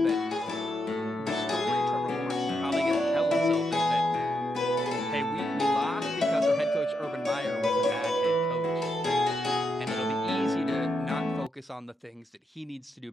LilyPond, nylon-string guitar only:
\new Staff \with { instrumentName = "Nylon-string guitar" } { \time 2/4 \key a \major \tempo 4 = 73 a,8 <fis d' e'>8 a,8 <fis d' e'>8 | b,8 <b cis' d'>8 fis,8 <b d' cis''>8 | e8 <b e' gis'>8 b,8 <b e' gis'>8 | a,8 <a b cis'>8 e,8 <a b cis'>8 |
d8 <d' e' fis'>8 a,8 <d' e' fis'>8 | e8 <e' fis' gis'>8 b,8 <e' fis' gis'>8 | a,8 <a b cis'>8 e,8 <a b cis'>8 | }